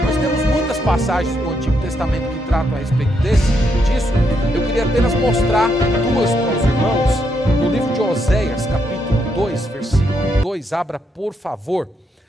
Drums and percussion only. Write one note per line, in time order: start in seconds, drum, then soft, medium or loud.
0.03 taiko medium
0.44 taiko medium
0.85 taiko medium
1.68 taiko medium
2.09 taiko medium
2.50 taiko medium
2.91 taiko mid medium
3.06 taiko low-mid medium
3.19 taiko low medium
3.32 concert bass drum medium
3.32 taiko medium
3.32 crash medium
3.74 taiko medium
4.15 taiko medium
4.98 taiko loud
5.39 taiko medium
5.81 taiko medium
6.64 taiko loud
7.05 taiko medium
7.46 taiko medium
8.28 taiko loud
8.70 taiko medium
9.11 taiko medium
9.93 taiko loud
10.35 taiko medium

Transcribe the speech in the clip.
Nós temos muitas passagens no Antigo Testamento que tratam a respeito desse, disso. Eu queria apenas mostrar duas para os irmãos. No livro de Oséias, capítulo 2, versículo 2, abra por favor